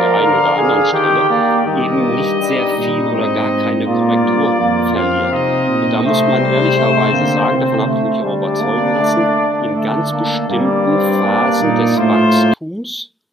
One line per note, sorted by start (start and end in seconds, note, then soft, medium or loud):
0.00 0.19 F3 medium
0.00 0.54 A#4 loud
0.00 0.20 D5 medium
0.20 0.56 D3 medium
0.20 0.92 F5 medium
0.56 0.92 D3 medium
0.56 0.92 G#4 loud
0.93 1.29 D#3 medium
0.93 1.65 G4 loud
0.93 1.29 G5 medium
1.30 1.66 A#3 medium
1.30 1.66 D5 medium
1.67 2.73 G2 medium
1.67 2.37 D#3 medium
1.67 2.37 G4 medium
1.67 3.10 D#5 medium
2.41 2.76 G3 medium
2.41 3.84 D#4 medium
2.77 3.15 A#2 medium
2.77 3.13 G3 medium
3.14 3.87 G#2 medium
3.14 3.85 C4 medium
3.14 3.70 D#5 medium
3.87 4.25 A#2 medium
3.87 4.58 A#3 medium
3.87 4.58 F4 medium
3.87 4.94 D5 medium
4.24 4.61 G2 medium
4.60 5.32 F2 medium
4.60 4.95 A#3 medium
4.60 5.31 F4 medium
4.96 5.87 C4 medium
4.96 5.35 F5 medium
5.32 5.68 C3 medium
5.32 6.03 D#4 medium
5.32 6.04 D#5 medium
5.68 6.04 A#2 medium
6.04 7.11 C3 loud
6.04 6.41 A3 medium
6.04 6.75 C4 medium
6.04 7.91 C5 loud
6.40 6.78 G3 medium
6.76 7.12 A3 medium
6.76 7.92 C4 medium
7.13 7.49 D3 loud
7.13 7.48 A#3 medium
7.49 7.96 C3 medium
7.49 7.85 C4 medium
7.86 8.24 A3 medium
8.23 9.70 D3 medium
8.23 8.62 G3 medium
8.23 9.70 D4 medium
8.23 9.70 D5 medium
8.60 9.00 A#3 medium
8.98 9.47 A3 medium
9.74 10.48 D3 medium
9.74 10.09 A3 medium
9.74 10.48 D4 medium
9.74 10.48 A4 medium
10.11 10.48 A#3 medium
10.49 11.57 G2 loud
10.49 11.20 G3 medium
10.49 10.84 A#3 medium
10.49 11.95 D5 medium
10.87 11.23 C4 medium
11.24 11.97 A#3 medium
11.24 11.63 D4 medium
11.61 11.97 A#2 medium
11.61 11.99 D#4 medium
11.98 12.54 A2 medium
11.98 12.54 A3 medium
11.98 12.54 F4 medium
11.98 12.54 C5 medium